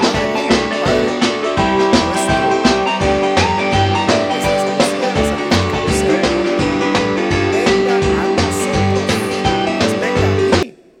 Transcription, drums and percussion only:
0.02 snare
0.14 kick, snare, ride
0.36 snare, ride
0.50 snare, ride
0.72 snare, ride
0.86 kick, snare, ride
1.07 ride
1.22 snare, ride
1.44 ride
1.57 kick, snare, ride
1.79 snare, ride
1.93 snare, ride
2.15 snare, ride
2.29 kick, ride
2.51 ride
2.65 snare, ride
2.87 ride
3.01 kick, ride
3.23 ride
3.37 snare, ride
3.58 ride
3.72 kick, snare, ride
3.94 ride
4.08 snare, ride
4.30 ride
4.44 kick, ride
4.66 ride
4.80 snare, ride
5.02 snare, ride
5.15 kick, snare, ride
5.38 ride
5.51 snare, ride
5.73 kick, ride
5.87 kick, snare, ride
6.09 snare, ride
6.23 snare, ride
6.45 snare, ride
6.59 kick, snare, ride
6.81 ride
6.95 snare, ride
7.17 ride
7.30 kick, ride
7.52 ride
7.66 snare, ride
7.88 snare, ride
8.02 kick, snare, ride
8.24 ride
8.38 snare, ride
8.59 ride
8.73 kick, snare, ride
8.95 snare, ride
9.09 snare, ride
9.31 snare, ride
9.45 kick, snare, ride
9.66 ride
9.80 snare, ride
10.02 ride
10.16 kick, snare, ride
10.38 ride
10.52 snare, ride

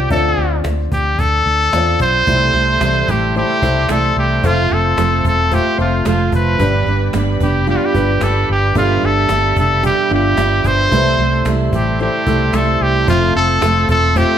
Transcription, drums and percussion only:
0.10 cajon bass
0.64 cajon slap
0.92 cajon bass
1.19 cajon bass
1.73 cajon slap
2.00 cajon bass
2.27 cajon bass
2.81 cajon slap
3.08 cajon bass
3.35 cajon slap
3.62 cajon bass
3.89 cajon slap
4.17 cajon slap
4.44 cajon bass
4.97 cajon slap
5.13 cajon slap
5.25 cajon bass
5.52 cajon bass
6.05 cajon slap
6.32 cajon bass
6.60 cajon bass
7.13 cajon slap
7.29 cajon slap
7.41 cajon bass
7.68 cajon slap
7.95 cajon bass
8.09 cajon slap
8.21 cajon slap
8.49 cajon slap
8.75 cajon bass
8.90 cajon slap
9.02 cajon slap
9.29 cajon slap
9.45 cajon slap
9.57 cajon bass
9.83 cajon bass
10.10 cajon slap
10.37 cajon slap
10.53 cajon slap
10.64 cajon bass
10.80 cajon slap
10.92 cajon bass
11.19 cajon slap
11.45 cajon slap
11.61 cajon slap
11.73 cajon bass
12.00 cajon slap
12.27 cajon bass
12.53 cajon slap
13.08 cajon bass
13.62 cajon slap
13.77 cajon slap
13.89 cajon bass
14.04 cajon slap
14.16 cajon bass

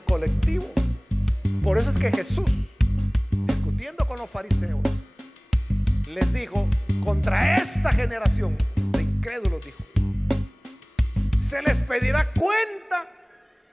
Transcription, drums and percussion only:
0.09 kick, ride
0.26 snare
0.42 kick, hi-hat pedal, ride
0.60 snare, ride
0.77 snare, ride
1.11 hi-hat pedal, ride
1.28 kick, ride
1.45 ride
1.79 snare, hi-hat pedal, ride
1.96 snare, ride
2.13 snare, ride
2.47 kick, snare, hi-hat pedal, ride
2.81 kick, ride
2.98 snare
3.15 kick, hi-hat pedal, ride
3.32 ride
3.49 snare, ride
3.83 hi-hat pedal, ride
4.00 kick, ride
4.17 ride
4.51 kick, snare, hi-hat pedal, ride
4.85 snare, ride
5.19 snare, hi-hat pedal, ride
5.36 ride
5.53 kick, ride
5.87 kick, hi-hat pedal, ride
6.04 ride
6.21 snare, ride
6.55 hi-hat pedal, ride
6.72 kick, ride
6.89 ride
7.23 snare, hi-hat pedal, ride
7.40 snare, ride
7.57 snare, ride
7.91 kick, hi-hat pedal, ride
8.26 kick, ride
8.60 kick, hi-hat pedal, ride
8.77 snare, ride
8.94 snare, ride
9.28 hi-hat pedal, ride
9.45 kick, ride
9.62 ride
9.96 kick, hi-hat pedal, ride
10.30 snare, ride
10.65 snare, hi-hat pedal, ride
10.82 ride
10.99 kick, ride
11.16 snare
11.33 kick, hi-hat pedal, ride
11.50 ride
11.67 snare, ride
12.01 hi-hat pedal, ride
12.18 kick, ride
12.35 ride

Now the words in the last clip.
colectivo. Por eso es que Jesús, discutiendo con los fariseos, les dijo, contra esta generación de incrédulos, dijo, se les pedirá cuenta